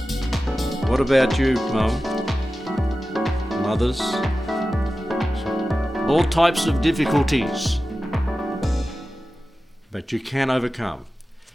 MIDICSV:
0, 0, Header, 1, 6, 480
1, 0, Start_track
1, 0, Key_signature, 2, "minor"
1, 0, Tempo, 487805
1, 814, Time_signature, 4, 2, 24, 8
1, 11069, End_track
2, 0, Start_track
2, 0, Title_t, "String machine"
2, 0, Program_c, 0, 50
2, 0, Note_on_c, 0, 78, 82
2, 0, Note_on_c, 0, 90, 82
2, 8504, Note_off_c, 0, 78, 0
2, 8504, Note_off_c, 0, 90, 0
2, 11069, End_track
3, 0, Start_track
3, 0, Title_t, "Synth stab"
3, 0, Program_c, 1, 62
3, 460, Note_on_c, 1, 52, 85
3, 462, Note_on_c, 1, 59, 78
3, 464, Note_on_c, 1, 61, 82
3, 466, Note_on_c, 1, 62, 81
3, 468, Note_on_c, 1, 69, 99
3, 545, Note_off_c, 1, 52, 0
3, 546, Note_off_c, 1, 59, 0
3, 547, Note_off_c, 1, 61, 0
3, 548, Note_off_c, 1, 62, 0
3, 549, Note_off_c, 1, 69, 0
3, 569, Note_on_c, 1, 52, 77
3, 571, Note_on_c, 1, 59, 67
3, 573, Note_on_c, 1, 61, 71
3, 575, Note_on_c, 1, 62, 70
3, 577, Note_on_c, 1, 69, 81
3, 728, Note_off_c, 1, 52, 0
3, 730, Note_off_c, 1, 59, 0
3, 731, Note_off_c, 1, 61, 0
3, 732, Note_off_c, 1, 62, 0
3, 732, Note_off_c, 1, 69, 0
3, 809, Note_on_c, 1, 57, 74
3, 811, Note_on_c, 1, 64, 73
3, 813, Note_on_c, 1, 66, 69
3, 815, Note_on_c, 1, 67, 73
3, 817, Note_on_c, 1, 74, 85
3, 968, Note_off_c, 1, 57, 0
3, 969, Note_off_c, 1, 64, 0
3, 970, Note_off_c, 1, 66, 0
3, 972, Note_off_c, 1, 67, 0
3, 972, Note_off_c, 1, 74, 0
3, 1180, Note_on_c, 1, 57, 91
3, 1182, Note_on_c, 1, 64, 84
3, 1184, Note_on_c, 1, 66, 83
3, 1186, Note_on_c, 1, 67, 81
3, 1188, Note_on_c, 1, 73, 100
3, 1323, Note_off_c, 1, 57, 0
3, 1324, Note_off_c, 1, 64, 0
3, 1325, Note_off_c, 1, 66, 0
3, 1326, Note_off_c, 1, 67, 0
3, 1327, Note_off_c, 1, 73, 0
3, 1529, Note_on_c, 1, 57, 84
3, 1531, Note_on_c, 1, 64, 79
3, 1533, Note_on_c, 1, 66, 78
3, 1535, Note_on_c, 1, 67, 77
3, 1537, Note_on_c, 1, 73, 94
3, 1745, Note_off_c, 1, 57, 0
3, 1746, Note_off_c, 1, 64, 0
3, 1747, Note_off_c, 1, 66, 0
3, 1748, Note_off_c, 1, 67, 0
3, 1749, Note_off_c, 1, 73, 0
3, 1769, Note_on_c, 1, 57, 97
3, 1771, Note_on_c, 1, 64, 89
3, 1773, Note_on_c, 1, 66, 93
3, 1775, Note_on_c, 1, 67, 96
3, 1777, Note_on_c, 1, 74, 107
3, 1928, Note_off_c, 1, 57, 0
3, 1929, Note_off_c, 1, 64, 0
3, 1930, Note_off_c, 1, 66, 0
3, 1931, Note_off_c, 1, 67, 0
3, 1932, Note_off_c, 1, 74, 0
3, 2009, Note_on_c, 1, 57, 99
3, 2011, Note_on_c, 1, 64, 90
3, 2013, Note_on_c, 1, 66, 89
3, 2016, Note_on_c, 1, 67, 90
3, 2017, Note_on_c, 1, 74, 106
3, 2169, Note_off_c, 1, 57, 0
3, 2170, Note_off_c, 1, 64, 0
3, 2171, Note_off_c, 1, 66, 0
3, 2172, Note_off_c, 1, 67, 0
3, 2173, Note_off_c, 1, 74, 0
3, 2620, Note_on_c, 1, 57, 77
3, 2622, Note_on_c, 1, 64, 67
3, 2623, Note_on_c, 1, 66, 67
3, 2626, Note_on_c, 1, 67, 70
3, 2628, Note_on_c, 1, 76, 80
3, 2705, Note_off_c, 1, 57, 0
3, 2706, Note_off_c, 1, 64, 0
3, 2707, Note_off_c, 1, 66, 0
3, 2708, Note_off_c, 1, 67, 0
3, 2709, Note_off_c, 1, 76, 0
3, 2729, Note_on_c, 1, 57, 77
3, 2731, Note_on_c, 1, 64, 72
3, 2735, Note_on_c, 1, 67, 75
3, 2737, Note_on_c, 1, 74, 83
3, 2888, Note_off_c, 1, 57, 0
3, 2890, Note_off_c, 1, 64, 0
3, 2892, Note_off_c, 1, 67, 0
3, 2893, Note_off_c, 1, 74, 0
3, 3100, Note_on_c, 1, 57, 95
3, 3102, Note_on_c, 1, 64, 83
3, 3104, Note_on_c, 1, 66, 84
3, 3106, Note_on_c, 1, 67, 87
3, 3108, Note_on_c, 1, 73, 108
3, 3243, Note_off_c, 1, 57, 0
3, 3244, Note_off_c, 1, 64, 0
3, 3245, Note_off_c, 1, 66, 0
3, 3246, Note_off_c, 1, 67, 0
3, 3247, Note_off_c, 1, 73, 0
3, 3449, Note_on_c, 1, 57, 85
3, 3451, Note_on_c, 1, 64, 79
3, 3453, Note_on_c, 1, 66, 78
3, 3455, Note_on_c, 1, 67, 75
3, 3457, Note_on_c, 1, 74, 93
3, 3608, Note_off_c, 1, 57, 0
3, 3610, Note_off_c, 1, 64, 0
3, 3611, Note_off_c, 1, 66, 0
3, 3612, Note_off_c, 1, 67, 0
3, 3613, Note_off_c, 1, 74, 0
3, 3929, Note_on_c, 1, 57, 95
3, 3931, Note_on_c, 1, 64, 88
3, 3933, Note_on_c, 1, 66, 91
3, 3936, Note_on_c, 1, 67, 90
3, 3937, Note_on_c, 1, 76, 106
3, 4042, Note_off_c, 1, 57, 0
3, 4043, Note_off_c, 1, 64, 0
3, 4044, Note_off_c, 1, 66, 0
3, 4045, Note_off_c, 1, 67, 0
3, 4046, Note_off_c, 1, 76, 0
3, 4060, Note_on_c, 1, 57, 88
3, 4062, Note_on_c, 1, 64, 80
3, 4064, Note_on_c, 1, 66, 78
3, 4066, Note_on_c, 1, 67, 81
3, 4068, Note_on_c, 1, 74, 97
3, 4203, Note_off_c, 1, 57, 0
3, 4204, Note_off_c, 1, 64, 0
3, 4205, Note_off_c, 1, 66, 0
3, 4206, Note_off_c, 1, 67, 0
3, 4207, Note_off_c, 1, 74, 0
3, 4409, Note_on_c, 1, 57, 100
3, 4411, Note_on_c, 1, 64, 86
3, 4413, Note_on_c, 1, 66, 89
3, 4415, Note_on_c, 1, 67, 90
3, 4417, Note_on_c, 1, 76, 104
3, 4625, Note_off_c, 1, 57, 0
3, 4626, Note_off_c, 1, 64, 0
3, 4627, Note_off_c, 1, 66, 0
3, 4628, Note_off_c, 1, 67, 0
3, 4629, Note_off_c, 1, 76, 0
3, 4649, Note_on_c, 1, 57, 74
3, 4651, Note_on_c, 1, 64, 72
3, 4653, Note_on_c, 1, 66, 71
3, 4655, Note_on_c, 1, 67, 70
3, 4657, Note_on_c, 1, 74, 89
3, 4808, Note_off_c, 1, 57, 0
3, 4809, Note_off_c, 1, 64, 0
3, 4810, Note_off_c, 1, 66, 0
3, 4811, Note_off_c, 1, 67, 0
3, 4812, Note_off_c, 1, 74, 0
3, 5019, Note_on_c, 1, 57, 92
3, 5021, Note_on_c, 1, 64, 80
3, 5023, Note_on_c, 1, 66, 82
3, 5025, Note_on_c, 1, 67, 82
3, 5027, Note_on_c, 1, 73, 98
3, 5163, Note_off_c, 1, 57, 0
3, 5164, Note_off_c, 1, 64, 0
3, 5165, Note_off_c, 1, 66, 0
3, 5166, Note_off_c, 1, 67, 0
3, 5167, Note_off_c, 1, 73, 0
3, 5369, Note_on_c, 1, 57, 87
3, 5371, Note_on_c, 1, 64, 78
3, 5373, Note_on_c, 1, 66, 79
3, 5375, Note_on_c, 1, 67, 80
3, 5377, Note_on_c, 1, 73, 97
3, 5585, Note_off_c, 1, 57, 0
3, 5586, Note_off_c, 1, 64, 0
3, 5587, Note_off_c, 1, 66, 0
3, 5588, Note_off_c, 1, 67, 0
3, 5589, Note_off_c, 1, 73, 0
3, 5609, Note_on_c, 1, 57, 107
3, 5611, Note_on_c, 1, 64, 88
3, 5613, Note_on_c, 1, 66, 90
3, 5615, Note_on_c, 1, 67, 95
3, 5617, Note_on_c, 1, 74, 114
3, 5769, Note_off_c, 1, 57, 0
3, 5769, Note_off_c, 1, 64, 0
3, 5770, Note_off_c, 1, 66, 0
3, 5772, Note_off_c, 1, 67, 0
3, 5773, Note_off_c, 1, 74, 0
3, 5849, Note_on_c, 1, 57, 94
3, 5851, Note_on_c, 1, 64, 85
3, 5853, Note_on_c, 1, 66, 93
3, 5855, Note_on_c, 1, 67, 89
3, 5857, Note_on_c, 1, 74, 106
3, 6008, Note_off_c, 1, 57, 0
3, 6009, Note_off_c, 1, 64, 0
3, 6010, Note_off_c, 1, 66, 0
3, 6011, Note_off_c, 1, 67, 0
3, 6012, Note_off_c, 1, 74, 0
3, 6460, Note_on_c, 1, 57, 70
3, 6462, Note_on_c, 1, 64, 67
3, 6464, Note_on_c, 1, 66, 65
3, 6466, Note_on_c, 1, 67, 68
3, 6468, Note_on_c, 1, 76, 84
3, 6545, Note_off_c, 1, 57, 0
3, 6546, Note_off_c, 1, 64, 0
3, 6547, Note_off_c, 1, 66, 0
3, 6548, Note_off_c, 1, 67, 0
3, 6549, Note_off_c, 1, 76, 0
3, 6569, Note_on_c, 1, 57, 83
3, 6571, Note_on_c, 1, 64, 73
3, 6577, Note_on_c, 1, 74, 90
3, 6729, Note_off_c, 1, 57, 0
3, 6730, Note_off_c, 1, 64, 0
3, 6733, Note_off_c, 1, 74, 0
3, 6940, Note_on_c, 1, 57, 95
3, 6942, Note_on_c, 1, 64, 89
3, 6944, Note_on_c, 1, 66, 89
3, 6946, Note_on_c, 1, 67, 88
3, 6948, Note_on_c, 1, 73, 102
3, 7083, Note_off_c, 1, 57, 0
3, 7084, Note_off_c, 1, 64, 0
3, 7085, Note_off_c, 1, 66, 0
3, 7086, Note_off_c, 1, 67, 0
3, 7087, Note_off_c, 1, 73, 0
3, 7289, Note_on_c, 1, 57, 82
3, 7291, Note_on_c, 1, 64, 75
3, 7293, Note_on_c, 1, 66, 77
3, 7295, Note_on_c, 1, 67, 75
3, 7297, Note_on_c, 1, 74, 89
3, 7448, Note_off_c, 1, 57, 0
3, 7450, Note_off_c, 1, 64, 0
3, 7451, Note_off_c, 1, 66, 0
3, 7452, Note_off_c, 1, 67, 0
3, 7453, Note_off_c, 1, 74, 0
3, 8140, Note_on_c, 1, 57, 89
3, 8142, Note_on_c, 1, 64, 82
3, 8144, Note_on_c, 1, 66, 78
3, 8146, Note_on_c, 1, 67, 79
3, 8148, Note_on_c, 1, 74, 97
3, 8225, Note_off_c, 1, 57, 0
3, 8226, Note_off_c, 1, 64, 0
3, 8227, Note_off_c, 1, 66, 0
3, 8228, Note_off_c, 1, 67, 0
3, 8229, Note_off_c, 1, 74, 0
3, 8249, Note_on_c, 1, 57, 71
3, 8251, Note_on_c, 1, 64, 68
3, 8253, Note_on_c, 1, 66, 69
3, 8255, Note_on_c, 1, 67, 69
3, 8257, Note_on_c, 1, 74, 84
3, 8408, Note_off_c, 1, 57, 0
3, 8410, Note_off_c, 1, 64, 0
3, 8411, Note_off_c, 1, 66, 0
3, 8412, Note_off_c, 1, 67, 0
3, 8413, Note_off_c, 1, 74, 0
3, 8481, Note_on_c, 1, 52, 82
3, 8487, Note_on_c, 1, 59, 74
3, 8493, Note_on_c, 1, 61, 76
3, 8499, Note_on_c, 1, 62, 78
3, 8505, Note_on_c, 1, 69, 91
3, 8669, Note_off_c, 1, 52, 0
3, 8672, Note_off_c, 1, 59, 0
3, 8676, Note_off_c, 1, 61, 0
3, 8679, Note_off_c, 1, 62, 0
3, 8682, Note_off_c, 1, 69, 0
3, 11069, End_track
4, 0, Start_track
4, 0, Title_t, "Analog synth pad"
4, 0, Program_c, 2, 89
4, 0, Note_on_c, 2, 57, 76
4, 0, Note_on_c, 2, 61, 68
4, 0, Note_on_c, 2, 62, 69
4, 0, Note_on_c, 2, 66, 68
4, 0, Note_on_c, 2, 71, 86
4, 774, Note_off_c, 2, 57, 0
4, 774, Note_off_c, 2, 61, 0
4, 774, Note_off_c, 2, 71, 0
4, 812, Note_on_c, 2, 55, 75
4, 812, Note_on_c, 2, 64, 69
4, 812, Note_on_c, 2, 69, 82
4, 8453, Note_off_c, 2, 55, 0
4, 8453, Note_off_c, 2, 64, 0
4, 8453, Note_off_c, 2, 69, 0
4, 8454, Note_off_c, 2, 62, 0
4, 8454, Note_off_c, 2, 66, 0
4, 11069, End_track
5, 0, Start_track
5, 0, Title_t, "FM bass"
5, 0, Program_c, 3, 39
5, 93, Note_on_c, 3, 30, 81
5, 224, Note_on_c, 3, 35, 105
5, 239, Note_off_c, 3, 30, 0
5, 517, Note_off_c, 3, 35, 0
5, 573, Note_on_c, 3, 35, 84
5, 662, Note_off_c, 3, 35, 0
5, 8493, Note_on_c, 3, 35, 96
5, 8717, Note_off_c, 3, 35, 0
5, 11069, End_track
6, 0, Start_track
6, 0, Title_t, "Drums"
6, 88, Note_on_c, 9, 54, 99
6, 92, Note_on_c, 9, 63, 73
6, 93, Note_on_c, 9, 46, 110
6, 186, Note_off_c, 9, 54, 0
6, 191, Note_off_c, 9, 46, 0
6, 191, Note_off_c, 9, 63, 0
6, 220, Note_on_c, 9, 54, 36
6, 222, Note_on_c, 9, 39, 38
6, 224, Note_on_c, 9, 42, 61
6, 318, Note_off_c, 9, 54, 0
6, 321, Note_off_c, 9, 39, 0
6, 322, Note_off_c, 9, 42, 0
6, 326, Note_on_c, 9, 54, 51
6, 332, Note_on_c, 9, 39, 119
6, 333, Note_on_c, 9, 36, 123
6, 425, Note_off_c, 9, 54, 0
6, 430, Note_off_c, 9, 39, 0
6, 432, Note_off_c, 9, 36, 0
6, 464, Note_on_c, 9, 37, 59
6, 464, Note_on_c, 9, 42, 34
6, 562, Note_off_c, 9, 37, 0
6, 562, Note_off_c, 9, 42, 0
6, 573, Note_on_c, 9, 46, 117
6, 579, Note_on_c, 9, 54, 95
6, 671, Note_off_c, 9, 46, 0
6, 677, Note_off_c, 9, 54, 0
6, 704, Note_on_c, 9, 42, 60
6, 704, Note_on_c, 9, 54, 44
6, 705, Note_on_c, 9, 63, 67
6, 708, Note_on_c, 9, 64, 72
6, 802, Note_off_c, 9, 42, 0
6, 802, Note_off_c, 9, 54, 0
6, 803, Note_off_c, 9, 63, 0
6, 807, Note_off_c, 9, 64, 0
6, 813, Note_on_c, 9, 36, 120
6, 912, Note_off_c, 9, 36, 0
6, 944, Note_on_c, 9, 42, 51
6, 948, Note_on_c, 9, 64, 70
6, 1042, Note_off_c, 9, 42, 0
6, 1047, Note_off_c, 9, 64, 0
6, 1053, Note_on_c, 9, 46, 101
6, 1151, Note_off_c, 9, 46, 0
6, 1184, Note_on_c, 9, 37, 62
6, 1184, Note_on_c, 9, 42, 62
6, 1192, Note_on_c, 9, 63, 76
6, 1282, Note_off_c, 9, 37, 0
6, 1282, Note_off_c, 9, 42, 0
6, 1290, Note_off_c, 9, 63, 0
6, 1291, Note_on_c, 9, 39, 113
6, 1293, Note_on_c, 9, 36, 119
6, 1389, Note_off_c, 9, 39, 0
6, 1392, Note_off_c, 9, 36, 0
6, 1424, Note_on_c, 9, 42, 54
6, 1427, Note_on_c, 9, 63, 59
6, 1522, Note_off_c, 9, 42, 0
6, 1525, Note_off_c, 9, 63, 0
6, 1533, Note_on_c, 9, 46, 106
6, 1631, Note_off_c, 9, 46, 0
6, 1664, Note_on_c, 9, 42, 60
6, 1762, Note_off_c, 9, 42, 0
6, 1773, Note_on_c, 9, 36, 112
6, 1872, Note_off_c, 9, 36, 0
6, 1904, Note_on_c, 9, 42, 36
6, 2002, Note_off_c, 9, 42, 0
6, 2013, Note_on_c, 9, 46, 107
6, 2111, Note_off_c, 9, 46, 0
6, 2144, Note_on_c, 9, 42, 65
6, 2242, Note_off_c, 9, 42, 0
6, 2251, Note_on_c, 9, 39, 116
6, 2253, Note_on_c, 9, 36, 125
6, 2350, Note_off_c, 9, 39, 0
6, 2352, Note_off_c, 9, 36, 0
6, 2384, Note_on_c, 9, 42, 37
6, 2482, Note_off_c, 9, 42, 0
6, 2493, Note_on_c, 9, 46, 107
6, 2591, Note_off_c, 9, 46, 0
6, 2622, Note_on_c, 9, 63, 59
6, 2622, Note_on_c, 9, 64, 75
6, 2624, Note_on_c, 9, 42, 64
6, 2720, Note_off_c, 9, 63, 0
6, 2721, Note_off_c, 9, 64, 0
6, 2722, Note_off_c, 9, 42, 0
6, 2733, Note_on_c, 9, 36, 111
6, 2832, Note_off_c, 9, 36, 0
6, 2864, Note_on_c, 9, 42, 52
6, 2879, Note_on_c, 9, 64, 67
6, 2962, Note_off_c, 9, 42, 0
6, 2973, Note_on_c, 9, 46, 102
6, 2978, Note_off_c, 9, 64, 0
6, 3071, Note_off_c, 9, 46, 0
6, 3104, Note_on_c, 9, 37, 69
6, 3104, Note_on_c, 9, 42, 63
6, 3106, Note_on_c, 9, 63, 82
6, 3202, Note_off_c, 9, 37, 0
6, 3202, Note_off_c, 9, 42, 0
6, 3205, Note_off_c, 9, 63, 0
6, 3211, Note_on_c, 9, 39, 116
6, 3213, Note_on_c, 9, 36, 119
6, 3310, Note_off_c, 9, 39, 0
6, 3312, Note_off_c, 9, 36, 0
6, 3343, Note_on_c, 9, 63, 55
6, 3344, Note_on_c, 9, 42, 55
6, 3441, Note_off_c, 9, 63, 0
6, 3442, Note_off_c, 9, 42, 0
6, 3453, Note_on_c, 9, 46, 106
6, 3551, Note_off_c, 9, 46, 0
6, 3584, Note_on_c, 9, 42, 59
6, 3682, Note_off_c, 9, 42, 0
6, 3693, Note_on_c, 9, 36, 112
6, 3792, Note_off_c, 9, 36, 0
6, 3824, Note_on_c, 9, 42, 37
6, 3922, Note_off_c, 9, 42, 0
6, 3933, Note_on_c, 9, 46, 98
6, 4031, Note_off_c, 9, 46, 0
6, 4062, Note_on_c, 9, 39, 36
6, 4063, Note_on_c, 9, 42, 68
6, 4160, Note_off_c, 9, 39, 0
6, 4162, Note_off_c, 9, 42, 0
6, 4171, Note_on_c, 9, 39, 113
6, 4173, Note_on_c, 9, 36, 122
6, 4270, Note_off_c, 9, 39, 0
6, 4272, Note_off_c, 9, 36, 0
6, 4303, Note_on_c, 9, 42, 36
6, 4402, Note_off_c, 9, 42, 0
6, 4413, Note_on_c, 9, 46, 101
6, 4511, Note_off_c, 9, 46, 0
6, 4536, Note_on_c, 9, 63, 51
6, 4541, Note_on_c, 9, 64, 66
6, 4543, Note_on_c, 9, 42, 65
6, 4634, Note_off_c, 9, 63, 0
6, 4639, Note_off_c, 9, 64, 0
6, 4642, Note_off_c, 9, 42, 0
6, 4653, Note_on_c, 9, 36, 112
6, 4752, Note_off_c, 9, 36, 0
6, 4778, Note_on_c, 9, 64, 72
6, 4783, Note_on_c, 9, 42, 55
6, 4876, Note_off_c, 9, 64, 0
6, 4882, Note_off_c, 9, 42, 0
6, 4893, Note_on_c, 9, 46, 97
6, 4991, Note_off_c, 9, 46, 0
6, 5023, Note_on_c, 9, 37, 71
6, 5023, Note_on_c, 9, 42, 68
6, 5026, Note_on_c, 9, 63, 84
6, 5122, Note_off_c, 9, 37, 0
6, 5122, Note_off_c, 9, 42, 0
6, 5125, Note_off_c, 9, 63, 0
6, 5131, Note_on_c, 9, 39, 118
6, 5133, Note_on_c, 9, 36, 121
6, 5229, Note_off_c, 9, 39, 0
6, 5232, Note_off_c, 9, 36, 0
6, 5259, Note_on_c, 9, 63, 58
6, 5263, Note_on_c, 9, 42, 56
6, 5357, Note_off_c, 9, 63, 0
6, 5362, Note_off_c, 9, 42, 0
6, 5373, Note_on_c, 9, 46, 106
6, 5471, Note_off_c, 9, 46, 0
6, 5503, Note_on_c, 9, 42, 66
6, 5601, Note_off_c, 9, 42, 0
6, 5613, Note_on_c, 9, 36, 107
6, 5712, Note_off_c, 9, 36, 0
6, 5743, Note_on_c, 9, 42, 39
6, 5842, Note_off_c, 9, 42, 0
6, 5853, Note_on_c, 9, 46, 100
6, 5951, Note_off_c, 9, 46, 0
6, 5983, Note_on_c, 9, 42, 69
6, 6082, Note_off_c, 9, 42, 0
6, 6091, Note_on_c, 9, 39, 114
6, 6093, Note_on_c, 9, 36, 118
6, 6189, Note_off_c, 9, 39, 0
6, 6191, Note_off_c, 9, 36, 0
6, 6224, Note_on_c, 9, 42, 36
6, 6322, Note_off_c, 9, 42, 0
6, 6333, Note_on_c, 9, 46, 103
6, 6431, Note_off_c, 9, 46, 0
6, 6461, Note_on_c, 9, 64, 77
6, 6462, Note_on_c, 9, 63, 58
6, 6463, Note_on_c, 9, 42, 66
6, 6560, Note_off_c, 9, 64, 0
6, 6561, Note_off_c, 9, 63, 0
6, 6562, Note_off_c, 9, 42, 0
6, 6573, Note_on_c, 9, 36, 116
6, 6672, Note_off_c, 9, 36, 0
6, 6703, Note_on_c, 9, 42, 57
6, 6703, Note_on_c, 9, 64, 80
6, 6802, Note_off_c, 9, 42, 0
6, 6802, Note_off_c, 9, 64, 0
6, 6813, Note_on_c, 9, 46, 107
6, 6911, Note_off_c, 9, 46, 0
6, 6943, Note_on_c, 9, 37, 69
6, 6943, Note_on_c, 9, 42, 68
6, 6945, Note_on_c, 9, 63, 79
6, 7042, Note_off_c, 9, 37, 0
6, 7042, Note_off_c, 9, 42, 0
6, 7043, Note_off_c, 9, 63, 0
6, 7051, Note_on_c, 9, 39, 123
6, 7053, Note_on_c, 9, 36, 119
6, 7149, Note_off_c, 9, 39, 0
6, 7152, Note_off_c, 9, 36, 0
6, 7179, Note_on_c, 9, 63, 53
6, 7183, Note_on_c, 9, 42, 60
6, 7278, Note_off_c, 9, 63, 0
6, 7282, Note_off_c, 9, 42, 0
6, 7293, Note_on_c, 9, 46, 109
6, 7391, Note_off_c, 9, 46, 0
6, 7424, Note_on_c, 9, 42, 64
6, 7522, Note_off_c, 9, 42, 0
6, 7533, Note_on_c, 9, 36, 108
6, 7632, Note_off_c, 9, 36, 0
6, 7664, Note_on_c, 9, 42, 39
6, 7762, Note_off_c, 9, 42, 0
6, 7767, Note_on_c, 9, 63, 80
6, 7773, Note_on_c, 9, 46, 101
6, 7866, Note_off_c, 9, 63, 0
6, 7871, Note_off_c, 9, 46, 0
6, 7902, Note_on_c, 9, 39, 37
6, 7904, Note_on_c, 9, 42, 72
6, 7907, Note_on_c, 9, 64, 77
6, 8000, Note_off_c, 9, 39, 0
6, 8002, Note_off_c, 9, 42, 0
6, 8006, Note_off_c, 9, 64, 0
6, 8011, Note_on_c, 9, 39, 126
6, 8013, Note_on_c, 9, 36, 121
6, 8110, Note_off_c, 9, 39, 0
6, 8112, Note_off_c, 9, 36, 0
6, 8144, Note_on_c, 9, 42, 38
6, 8242, Note_off_c, 9, 42, 0
6, 8253, Note_on_c, 9, 46, 105
6, 8352, Note_off_c, 9, 46, 0
6, 8382, Note_on_c, 9, 64, 80
6, 8384, Note_on_c, 9, 42, 71
6, 8384, Note_on_c, 9, 63, 56
6, 8480, Note_off_c, 9, 64, 0
6, 8482, Note_off_c, 9, 42, 0
6, 8483, Note_off_c, 9, 63, 0
6, 8493, Note_on_c, 9, 36, 112
6, 8493, Note_on_c, 9, 49, 84
6, 8592, Note_off_c, 9, 36, 0
6, 8592, Note_off_c, 9, 49, 0
6, 11069, End_track
0, 0, End_of_file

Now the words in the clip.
What about you, mum? Mothers? All types of difficulties. But you can overcome.